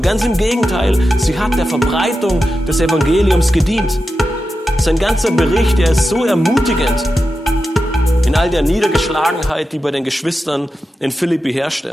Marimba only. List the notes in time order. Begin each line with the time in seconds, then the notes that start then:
0.04 B4
0.51 B3
0.63 F#4
0.81 A4
1.11 G4
1.23 B4
1.41 B3
1.53 E4
1.70 B3
2.12 D5
2.42 E4
2.71 E4
2.89 E4
3.30 B4
3.78 F#4
4.08 E4
4.19 B4
4.37 A4
4.79 B4
5.26 B3
5.38 F#4
5.56 A4
5.86 G4
5.97 B4
6.15 B3
6.27 E4
6.45 B3
6.87 D5
7.16 E4
7.46 E4
7.64 E4
8.06 B4
8.53 F#4
8.83 E4
8.95 B4
9.13 A4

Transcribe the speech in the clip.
Ganz im Gegenteil, sie hat der Verbreitung des Evangeliums gedient. Sein ganzer Bericht, er ist so ermutigend in all der Niedergeschlagenheit, die bei den Geschwistern in Philippi herrschte.